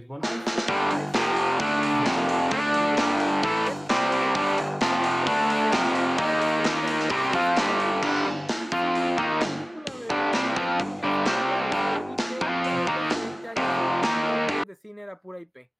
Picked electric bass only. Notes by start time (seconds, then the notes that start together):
0.68 G1
0.92 G1
1.14 F1
1.60 D2
2.06 F1
2.52 D2
2.98 G1
3.44 A1
3.67 G1
3.90 C2
4.35 G1
4.59 G1
4.82 F1
5.27 D2
5.73 F1
6.19 D#2
7.10 C2
7.33 F2
7.57 G1
8.03 G1
8.26 G1
8.72 F2
9.18 D#2
9.41 G1
10.10 G1
10.33 C2
10.56 F2
10.80 G1
11.03 G1
11.26 C2
11.72 G1
11.95 G1
12.41 F2
12.87 D#2
13.11 G1
13.57 F1
14.03 D#2
14.49 G1